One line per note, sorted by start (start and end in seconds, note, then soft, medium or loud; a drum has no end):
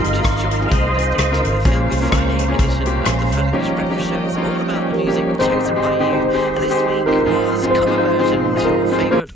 0.00 0.47 G#2 medium
0.00 0.11 G3 soft
0.00 0.11 G#3 soft
0.00 0.68 D#4 medium
0.00 0.68 F4 medium
0.00 0.69 A#4 medium
0.00 1.62 D#5 medium
0.00 3.50 F5 medium
0.00 1.62 C6 medium
0.04 0.22 G1 medium
0.04 closed hi-hat medium
0.13 0.46 C4 medium
0.13 0.46 D#4 medium
0.13 0.46 F4 medium
0.13 0.46 A#4 medium
0.25 0.65 G#1 medium
0.25 kick medium
0.25 cross-stick loud
0.25 closed hi-hat medium
0.51 closed hi-hat medium
0.60 0.84 C4 medium
0.60 0.84 D#4 medium
0.60 0.84 F4 medium
0.60 0.85 G#4 medium
0.60 cross-stick soft
0.66 0.72 F5 medium
0.71 1.11 C2 medium
0.71 1.62 C5 medium
0.71 1.41 D#5 medium
0.71 kick medium
0.71 closed hi-hat medium
0.98 1.18 C4 medium
0.98 1.18 D#4 medium
0.98 1.18 F4 soft
0.98 1.18 G#4 medium
0.98 closed hi-hat medium
1.18 1.41 C#2 medium
1.18 cross-stick medium
1.18 closed hi-hat medium
1.31 1.55 C4 medium
1.31 1.55 D#4 medium
1.31 1.55 F4 medium
1.31 1.55 A#4 medium
1.45 1.62 G#1 medium
1.45 closed hi-hat soft
1.65 1.88 A#1 medium
1.65 2.36 A#2 medium
1.65 3.49 G#3 soft
1.65 1.92 A#3 medium
1.65 3.49 C#4 soft
1.65 1.92 C#4 medium
1.65 1.92 F4 medium
1.65 1.92 G#4 medium
1.65 3.50 C5 medium
1.65 5.37 A#5 medium
1.65 kick loud
1.65 closed hi-hat medium
1.92 2.09 C2 medium
1.92 closed hi-hat medium
2.01 2.34 A#3 medium
2.01 2.34 C#4 medium
2.01 2.34 F4 medium
2.01 2.34 A#4 medium
2.12 2.52 C#2 medium
2.12 kick medium
2.12 cross-stick loud
2.12 closed hi-hat medium
2.39 closed hi-hat medium
2.48 2.72 A#3 medium
2.48 2.72 C#4 medium
2.48 2.72 F4 medium
2.48 2.72 G#4 medium
2.59 2.99 C2 medium
2.59 kick medium
2.59 closed hi-hat medium
2.85 3.05 A#3 medium
2.85 3.05 C#4 medium
2.85 3.06 F4 medium
2.85 3.06 G4 medium
2.85 closed hi-hat medium
3.05 3.33 A#1 medium
3.05 3.32 F5 soft
3.05 3.32 G#5 medium
3.05 cross-stick medium
3.05 closed hi-hat medium
3.32 3.50 C#2 medium
3.32 3.78 C#5 soft
3.32 3.78 F5 medium
3.32 closed hi-hat medium
3.52 4.23 D#3 medium
3.52 5.36 F3 soft
3.52 5.36 G3 soft
3.52 3.80 A#3 medium
3.52 3.80 C#4 medium
3.52 5.36 C#4 medium
3.52 3.80 D#4 medium
3.52 3.80 G4 medium
3.52 5.38 D#5 medium
3.52 5.38 G5 medium
3.90 4.22 A#3 medium
3.90 4.22 C#4 medium
3.90 4.22 D#4 medium
3.90 4.23 G4 medium
4.36 4.59 A#3 medium
4.36 4.60 C#4 medium
4.36 4.60 D#4 medium
4.36 4.60 F4 medium
4.73 4.93 A#3 medium
4.73 4.93 C#4 medium
4.73 4.93 D#4 medium
4.73 4.94 G4 medium
4.93 5.37 C#4 soft
4.93 5.37 G4 soft
4.93 5.41 A#4 medium
5.06 5.30 A#3 medium
5.06 5.30 C#4 medium
5.06 5.30 D#4 medium
5.06 5.31 G4 medium
5.39 6.10 G#2 medium
5.39 7.25 D#3 medium
5.39 7.25 G#3 medium
5.39 5.66 C4 medium
5.39 9.08 C4 medium
5.39 5.67 D#4 medium
5.39 6.13 D#4 medium
5.39 5.67 G4 medium
5.39 7.25 G4 medium
5.39 6.13 G4 medium
5.39 5.67 G#4 medium
5.39 5.67 C5 medium
5.39 9.09 C5 medium
5.66 5.85 D#5 medium
5.76 5.91 C4 medium
5.76 5.91 D#4 medium
5.76 5.91 G4 medium
5.76 5.91 G#4 medium
5.76 5.91 C5 medium
5.86 6.11 D#5 medium
6.00 6.23 C4 medium
6.00 6.23 D#4 medium
6.00 6.23 G4 medium
6.00 6.23 G#4 medium
6.00 6.24 C5 medium
6.13 7.03 D#4 medium
6.13 7.03 G4 medium
6.13 7.09 C5 medium
6.33 6.60 C4 medium
6.33 6.60 D#4 medium
6.33 6.60 G4 medium
6.33 6.60 G#4 medium
6.33 6.61 C5 medium
6.70 6.93 C4 medium
6.70 6.93 D#4 medium
6.70 6.93 G4 medium
6.70 6.93 G#4 medium
6.70 6.93 C5 medium
7.06 7.20 C4 medium
7.06 7.20 D#4 medium
7.06 7.96 D#4 medium
7.06 7.96 F4 medium
7.06 7.20 G4 medium
7.06 7.20 G#4 medium
7.06 7.74 A#4 loud
7.06 7.20 C5 medium
7.26 7.96 G#2 medium
7.26 9.10 G#2 medium
7.26 9.20 F3 medium
7.26 9.20 G#3 medium
7.26 7.52 C4 medium
7.26 9.10 D#4 medium
7.26 7.53 D#4 medium
7.26 7.53 F4 medium
7.26 7.53 G#4 medium
7.26 7.53 C5 medium
7.63 7.77 C4 medium
7.63 7.77 D#4 medium
7.63 7.77 F4 medium
7.63 7.78 G#4 medium
7.63 7.78 C5 medium
7.71 7.97 C5 medium
7.86 8.09 C4 medium
7.86 8.09 D#4 medium
7.86 8.09 F4 medium
7.86 8.10 G#4 medium
7.86 8.10 C5 medium
7.98 8.65 D#4 medium
7.98 8.65 F4 medium
7.98 8.67 C5 loud
8.19 8.45 C4 medium
8.19 8.46 D#4 medium
8.19 8.46 F4 medium
8.19 8.46 G#4 medium
8.19 8.46 C5 medium
8.56 8.79 C4 medium
8.56 8.79 D#4 medium
8.56 8.79 F4 medium
8.56 8.79 G#4 medium
8.56 8.79 D#5 medium
8.65 9.09 D#4 medium
8.65 9.09 F4 medium
8.65 9.13 A#4 medium
8.92 9.05 C4 medium
8.92 9.05 D#4 medium
8.92 9.05 F4 medium
8.92 9.05 G#4 medium
8.92 9.05 C5 medium
9.11 9.20 A#2 medium
9.11 9.20 A#3 medium
9.11 9.20 C#4 medium
9.11 9.20 F4 medium
9.11 9.20 G#4 medium
9.11 9.20 A#4 medium
9.11 9.20 C5 loud